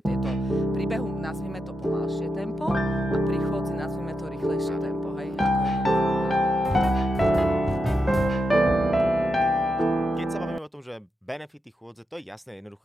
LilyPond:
\new Staff \with { instrumentName = "Grand piano" } { \time 6/8 \key c \major \tempo 4. = 45 << { r2. | <e'' d''' g''' a'''>2. | g''8 a''8 g''8 fis''8 e''4 | c''8 d''8 e''8 g''4. | } \\ { c,8 <e d' g' a'>4. <e d' g' a'>4 | c,8 <e d' g' a'>4. <e d' g' a'>4 | c,8 <e c' g' a'>4 c,8 <e d' fis' a'>4 | c,8 <e b e' a'>4. <e b e' a'>4 | } >> }